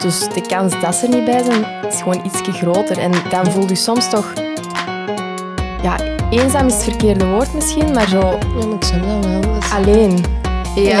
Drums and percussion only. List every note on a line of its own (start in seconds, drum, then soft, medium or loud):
0.11 closed hi-hat medium
0.21 closed hi-hat medium
0.31 closed hi-hat soft
0.38 closed hi-hat medium
0.45 closed hi-hat medium
0.51 closed hi-hat medium
0.72 closed hi-hat medium
0.92 open hi-hat medium
1.12 closed hi-hat medium
1.32 closed hi-hat soft
1.39 closed hi-hat medium
1.46 closed hi-hat medium
1.53 clap loud
1.53 closed hi-hat medium
1.93 closed hi-hat medium
2.14 closed hi-hat medium
2.34 closed hi-hat medium
2.74 closed hi-hat medium
2.95 closed hi-hat medium
3.15 clap loud
3.15 closed hi-hat medium
3.35 closed hi-hat medium
3.45 closed hi-hat medium
3.55 closed hi-hat soft
3.62 closed hi-hat medium
3.69 closed hi-hat medium
3.76 closed hi-hat medium
3.96 closed hi-hat medium
4.16 open hi-hat medium
4.36 closed hi-hat medium
4.57 closed hi-hat medium
4.64 closed hi-hat medium
4.70 closed hi-hat soft
4.77 clap loud
4.77 closed hi-hat medium
5.18 closed hi-hat medium
5.38 closed hi-hat medium
5.58 kick loud
5.58 closed hi-hat medium
5.99 closed hi-hat medium
6.19 kick medium
6.19 closed hi-hat medium
6.39 clap loud
6.39 closed hi-hat medium
6.59 kick medium
6.59 closed hi-hat medium
6.69 closed hi-hat medium
6.80 closed hi-hat soft
6.86 closed hi-hat medium
6.93 closed hi-hat medium
7.00 kick loud
7.00 closed hi-hat medium
7.20 kick loud
7.20 closed hi-hat medium
7.41 open hi-hat medium
7.61 closed hi-hat medium
7.81 kick medium
7.81 closed hi-hat soft
7.88 closed hi-hat medium
7.95 closed hi-hat medium
8.01 clap loud
8.01 closed hi-hat medium
8.22 kick medium
8.42 kick loud
8.42 closed hi-hat medium
8.62 closed hi-hat medium
8.82 kick loud
8.82 closed hi-hat medium
9.23 closed hi-hat medium
9.43 kick medium
9.43 closed hi-hat medium
9.63 clap loud
9.63 closed hi-hat medium
9.84 kick loud
9.84 closed hi-hat medium
9.94 closed hi-hat medium
10.04 closed hi-hat soft
10.11 closed hi-hat medium
10.17 closed hi-hat medium
10.24 kick medium
10.24 closed hi-hat medium
10.45 kick loud
10.45 closed hi-hat medium
10.65 open hi-hat medium
10.85 closed hi-hat medium